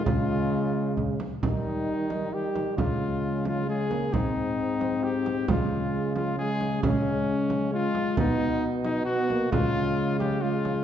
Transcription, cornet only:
\new Staff \with { instrumentName = "Cornet" } { \time 3/4 \key des \lydian \tempo 4 = 133 f'2 r4 | ees'2 g'4 | f'4. f'8 aes'4 | ees'2 g'4 |
f'4. f'8 aes'4 | des'2 f'4 | dis'4. dis'8 fis'4 | f'4. g'8 f'4 | }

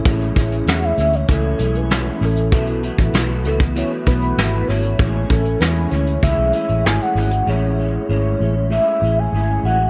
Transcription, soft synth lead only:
\new Staff \with { instrumentName = "Soft synth lead" } { \time 4/4 \key a \major \tempo 4 = 97 r4 fis''16 e''8 cis''16 a'8. b'8. a'8~ | a'4 r8 a'8 cis''8 b'4 cis''8~ | cis''8 a'8 b'8 cis''8 e''8 e''8 gis''16 fis''8. | cis''4 cis''4 e''8. gis''8. fis''8 | }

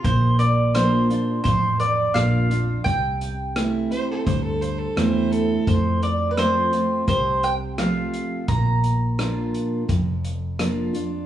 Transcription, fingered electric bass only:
\new Staff \with { instrumentName = "Fingered electric bass" } { \clef bass \time 4/4 \key bes \lydian \tempo 4 = 85 bes,,2 a,,4 bes,,4 | c,2 d,4 e,4 | f,2 c,2 | bes,,2 f,,2 | }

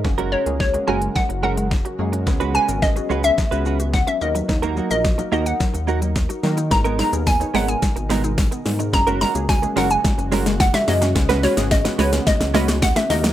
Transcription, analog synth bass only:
\new Staff \with { instrumentName = "Analog synth bass" } { \clef bass \time 4/4 \key cis \dorian \tempo 4 = 108 fis,,8. cis,8. fis,,8 r16 fis,,4~ fis,,16 fis,8 | cis,8. gis,,8. cis,8 r16 cis,4~ cis,16 dis,8 | dis,8. ais,,8. dis,8 r16 dis,4~ dis,16 dis8 | gis,,8. dis,8. gis,,8 r16 gis,,4~ gis,,16 gis,8 |
fis,,8. cis,8. fis,,8 r16 fis,,4~ fis,,16 fis,8 | cis,8. gis,,8. cis,8 r16 cis,4~ cis,16 dis,8 | }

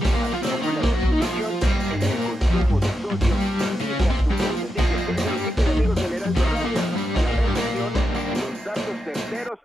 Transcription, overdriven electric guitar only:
\new Staff \with { instrumentName = "Overdriven electric guitar" } { \clef bass \time 4/4 \key g \minor \tempo 4 = 152 <g g'>16 <bes, bes>8 <f f'>16 <c c'>8 <ees ees'>8 <bes bes'>16 <fis fis'>8 <ees ees'>16 <f f'>4 | <g, g>8. g,8 <bes, bes>8 r8 <f, f>16 r16 g,8 r8 g,16~ | g,16 <g, g>4 r16 <cis cis'>8 g,16 <c c'>16 r16 <g, g>8 <f f'>16 r8 | <f, f>8. f,8 <g, g>8 r8 <ees ees'>16 r16 f,8 r8 f,16 |
<c c'>16 <ees ees'>8 <bes, bes>16 <f, f>8 <g, g>8 <ees ees'>16 <bes, bes>8 <g, g>16 <bes, bes>4 | <g, d g bes d' g'>8 <g, d g bes d' g'>8 r2. | }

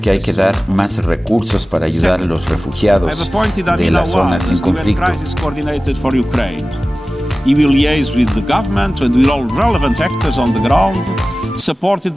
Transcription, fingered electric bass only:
\new Staff \with { instrumentName = "Fingered electric bass" } { \clef bass \time 4/4 \key a \minor \tempo 4 = 124 a,,8 a,16 a,16 a,,16 r16 a,16 a,16 a,,8 a,16 a,16 a,,16 r16 a,16 a,16 | f,8 f,,16 f,,16 f,16 r16 f,,16 f,,16 f,16 r16 f,,16 f,,16 f,16 r16 f,,16 f,,16 | f,8 f,,16 f,,16 f,16 r16 f,,16 f,,16 f,8 f,,16 f,,16 f,16 r16 f,,16 f,,16 | d,8 a,,16 a,,16 d,16 r16 a,,16 a,,16 d,16 r16 a,,16 a,,16 d,16 r16 a,,16 a,,16 |
d,8 a,,16 a,,16 d,16 r16 a,,16 a,,16 d,8 a,,16 a,,16 d,16 r16 a,,16 a,,16 | a,,8 a,16 a,16 a,,16 r16 a,16 a,16 a,,16 r16 a,16 a,16 a,,16 r16 a,16 a,16 | }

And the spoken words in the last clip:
que hay que dar más recursos para ayudar a los refugiados de las zonas sin conflicto. He will liaise with the government and with all relevant actors on the ground, supported